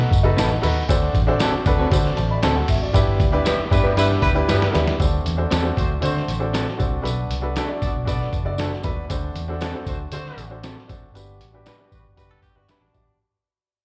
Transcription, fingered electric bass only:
0.11 0.30 F#1 loud
0.38 0.56 A1 medium
0.64 0.82 D#2 medium
0.89 1.08 D2 loud
1.15 1.33 A1 loud
1.54 muted fingered electric bass stroke medium
1.66 1.85 D2 loud
1.92 2.10 D3 loud
2.18 2.36 A1 loud
2.43 2.62 D2 loud
2.69 2.88 G#1 loud
2.94 3.13 G1 loud
3.20 3.38 D2 loud
3.59 muted fingered electric bass stroke medium
3.71 3.90 G2 medium
3.97 4.16 G2 loud
4.22 4.41 D2 loud
4.49 4.67 G2 medium
4.75 4.93 D#2 loud
5.00 5.18 D2 loud
5.27 5.45 E2 loud
5.52 5.70 E2 loud
5.77 5.96 D2 medium
6.03 6.21 D3 loud
6.28 6.65 A1 medium
6.80 6.98 C2 medium
7.05 7.23 B1 loud
7.30 7.58 C2 medium
7.82 7.91 C2 loud
7.95 8.04 B1 loud
8.08 8.26 B2 loud
8.33 8.70 F#1 loud
8.84 9.03 D#2 medium
9.10 9.29 D2 loud
9.35 9.73 E2 loud
9.86 10.05 D2 medium
10.12 10.31 D3 medium
10.37 10.75 A1 loud
10.89 11.08 G#1 medium
11.15 11.41 G1 loud
11.41 11.69 A1 medium
11.92 12.01 A1 medium
12.05 12.14 G1 medium
12.18 12.36 F#1 medium
12.56 12.65 G1 medium
12.81 12.91 A1 medium
12.95 13.04 A1 medium
13.07 13.16 G#1 medium

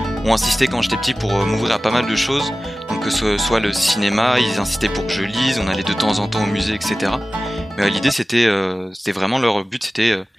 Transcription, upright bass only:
0.00 0.14 F#1 loud
0.17 0.55 E1 medium
0.67 1.04 B1 medium
1.16 1.54 A1 loud
1.66 2.03 E2 medium
2.15 2.53 A1 loud
2.64 3.02 E2 medium
3.14 3.51 E1 loud
3.63 4.00 B1 medium
4.12 4.50 A1 loud
4.62 4.99 E1 medium
5.11 5.49 A1 loud
5.60 5.98 E2 medium
6.10 6.47 A1 medium
6.59 6.97 E2 medium
7.08 7.46 A1 loud
7.58 7.95 E2 medium
8.07 8.13 E1 loud

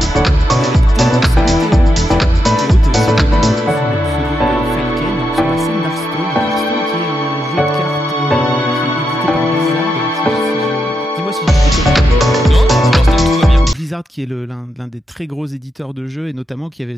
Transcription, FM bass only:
0.01 0.10 D1 medium
0.15 0.22 D1 medium
0.26 0.43 D2 loud
0.50 0.59 B2 medium
0.74 0.84 B1 medium
0.99 1.08 B2 medium
1.12 1.20 B2 medium
1.23 1.41 B1 medium
1.48 1.57 E1 medium
1.72 1.81 E2 loud
1.96 2.06 E1 medium
2.10 2.17 E1 medium
2.21 2.38 E2 loud
2.45 2.54 A2 medium
2.70 2.79 A1 medium
2.94 3.03 A2 loud
3.07 3.20 A2 medium
3.18 3.27 A1 medium
3.42 3.52 A2 loud
11.48 11.57 D2 loud
11.72 11.81 D1 medium
11.86 11.93 D1 medium
11.96 12.14 D2 loud
12.21 12.30 B2 medium
12.45 12.54 B1 medium
12.69 12.79 B2 medium
12.83 12.90 B2 medium
12.94 13.11 B1 medium
13.18 13.27 E1 medium
13.43 13.52 E2 loud
13.67 13.73 E1 medium

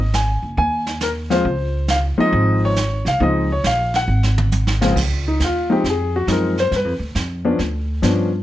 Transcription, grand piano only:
0.00 0.16 D#5 medium
0.15 0.55 G#5 medium
0.58 1.03 G#5 loud
1.03 1.09 A#4 medium
1.30 1.43 F3 medium
1.30 1.43 G#3 medium
1.30 1.43 C4 medium
1.30 1.44 F4 medium
1.30 1.91 C5 medium
1.90 1.97 F5 medium
2.18 2.73 F3 medium
2.18 2.73 G#3 medium
2.18 2.73 C4 medium
2.18 2.74 D#4 medium
2.18 2.60 D#5 loud
2.65 3.04 C#5 loud
3.08 3.22 F5 medium
3.20 3.47 F3 medium
3.20 3.47 G#3 medium
3.20 3.47 C4 medium
3.20 3.47 D#4 medium
3.20 3.49 D#5 medium
3.52 3.66 C#5 medium
3.67 3.96 F5 medium
3.96 4.78 F#5 medium
4.81 4.94 C#2 medium
4.81 4.94 F3 medium
4.81 4.94 G#3 medium
4.81 4.94 C4 medium
4.81 4.95 F4 medium
5.28 5.40 D#4 medium
5.44 5.71 F4 medium
5.70 5.82 F3 medium
5.70 5.82 G#3 medium
5.70 5.82 C4 medium
5.70 5.82 D#4 medium
5.70 5.85 G4 medium
5.90 6.15 G#4 medium
6.16 6.28 F#4 medium
6.28 6.54 F3 medium
6.28 6.54 G#3 medium
6.28 6.54 C4 medium
6.28 6.54 D#4 medium
6.32 6.58 A#4 medium
6.60 6.72 C5 loud
6.76 6.92 B4 medium
7.45 7.58 F3 medium
7.45 7.58 B3 medium
7.45 7.58 C#4 medium
7.45 7.58 D4 medium
8.02 8.29 F3 medium
8.02 8.29 B3 medium
8.02 8.29 C#4 medium
8.02 8.29 D4 medium

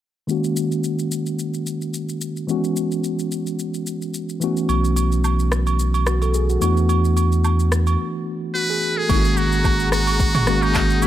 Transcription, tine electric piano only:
0.27 2.44 D#3 medium
0.27 2.45 G#3 medium
0.27 2.45 A#3 medium
0.27 2.46 C#4 medium
0.27 2.46 F#4 medium
2.47 4.37 E3 medium
2.47 4.37 G#3 medium
2.47 4.38 B3 medium
2.47 4.38 C#4 medium
2.47 4.39 F#4 medium
4.40 6.57 E3 medium
4.40 6.57 A3 medium
4.40 6.58 B3 medium
4.40 6.58 C#4 medium
4.40 6.05 F#4 medium
6.07 6.21 F#4 medium
6.22 6.34 A4 medium
6.35 6.49 G#4 medium
6.50 6.63 F#4 medium
6.60 8.77 E3 medium
6.60 8.78 A3 medium
6.60 8.78 B3 medium
6.60 8.79 D4 medium
6.60 8.52 F#4 medium
8.55 8.69 F#4 medium
8.70 8.96 G#4 medium
8.98 9.24 A4 medium
9.09 9.98 D#3 medium
9.09 9.98 G#3 medium
9.09 9.98 A#3 medium
9.09 9.99 C#4 medium
9.09 9.17 E4 medium
9.17 10.02 F#4 medium
10.47 10.92 D#3 medium
10.47 10.92 G#3 medium
10.47 10.92 A#3 medium
10.47 10.93 C#4 medium
10.47 10.93 F#4 medium
11.02 11.07 D#3 medium
11.02 11.07 G#3 medium
11.02 11.07 A#3 medium
11.02 11.07 C#4 medium
11.02 11.07 F#4 medium

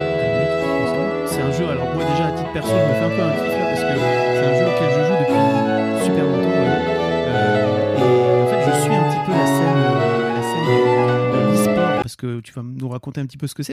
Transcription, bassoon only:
0.00 1.29 E2 soft
1.30 2.41 E2 soft
2.67 3.30 A2 soft
3.34 3.99 E2 soft
4.00 4.68 B2 soft
4.66 5.35 B3 soft
5.34 6.00 A2 soft
6.00 6.65 F#2 soft
6.66 7.31 E2 soft
7.32 7.98 G#2 soft
8.00 8.65 B2 medium
8.66 9.09 D3 soft
9.33 9.96 C#3 soft
10.00 10.65 A#2 medium
10.66 11.31 B2 medium
11.32 12.00 G#2 medium
11.98 12.02 B2 medium

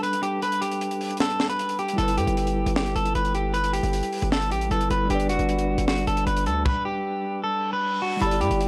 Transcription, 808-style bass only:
1.98 2.19 G1 loud
2.18 2.27 G2 loud
2.27 2.65 G1 loud
2.66 2.94 G1 loud
2.96 3.14 G1 loud
3.15 3.81 G1 loud
3.83 4.02 G1 loud
4.22 4.53 G1 loud
4.51 4.70 A1 loud
4.71 4.90 G1 loud
4.90 5.09 G1 loud
5.10 5.31 G1 loud
5.29 5.39 F#1 loud
5.39 5.77 G1 loud
5.78 6.06 G1 loud
6.07 6.26 G1 loud
6.27 6.48 G1 loud
6.46 6.65 D2 loud
8.21 8.43 G1 loud
8.41 8.50 G2 loud
8.51 8.67 G1 loud

